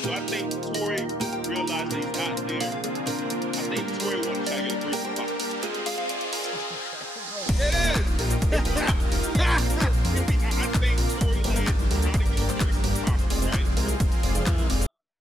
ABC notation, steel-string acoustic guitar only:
X:1
M:4/4
L:1/8
Q:1/4=129
K:Eb
V:1 name="Steel-string acoustic guitar"
[B,EFG]4- [B,EFG] [B,EFG]3 | [CDFB]4- [CDFB] [CDFB]3 | [B,DGB]4- [B,DGB] [B,DGB]3 | [A,CFA]4 z4 |
z8 | z8 | z8 | z8 |]